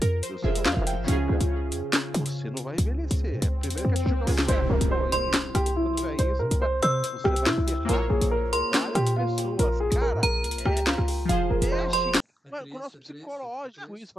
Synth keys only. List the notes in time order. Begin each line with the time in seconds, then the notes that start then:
Already playing: F3 F4 G#4 C5
0.02 A#4
0.23 C5
0.42 F3 F4 G#4 E5
0.46 C5
0.65 F5
0.87 G5
1.04 C#3 C#4
1.09 F4 G#4
4.25 C#3 C#4 F4
4.29 G#4
4.44 C3 C4
4.50 E4 G4
7.85 A#3 F4
7.90 C5 C#5
11.25 F3 F4
11.31 G#4 C5